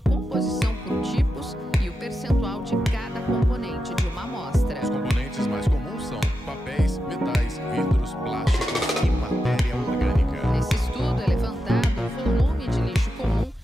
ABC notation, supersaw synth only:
X:1
M:4/4
L:1/8
Q:1/4=107
K:B
V:1 name="Supersaw synth" clef=bass
[D,G,B,]8 | [C,F,A,]8 | [D,G,B,]8 | [A,CF]8 |
[G,B,]8 | [C,F,A,]8 |]